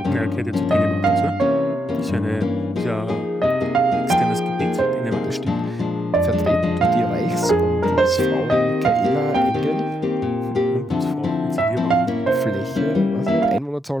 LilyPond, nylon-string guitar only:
\new Staff \with { instrumentName = "Nylon-string guitar" } { \time 4/4 \key c \minor \tempo 4 = 88 << { <f bes des'>8 r16 <f bes des'>8. <f bes des'>16 r16 <e bes des'>8 r16 <e bes des'>8. <e bes des'>8 | <bes ees' aes'>16 r16 <bes ees' aes'>8. <bes ees' aes'>8 <bes ees' aes'>16 <bes ees' aes'>8. <bes ees' aes'>8. <bes ees' aes'>8 | <f aes d'>16 r16 <f aes d'>8. <f aes d'>8 <f aes d'>16 <f aes d'>8. <f aes d'>8. <f aes d'>16 r16 | <bes c' g'>16 r16 <bes c' g'>8 r16 <bes c' g'>8 <bes c' g'>16 <bes c' g'>8 r16 <bes c' g'>8. <bes c' g'>16 r16 |
<f c' e'>16 r16 <f c' e'>8 r16 <f c' e'>8 <bes des' e'>4 <bes des' e'>8. <bes des' e'>8 | } \\ { g,4 g,4 c4 g,4 | f4 c4 f4 c4 | bes,4 f,4 bes,4 f,4 | ees4 bes,4 ees4 bes,4 |
d4 a,4 c4 g4 | } >> }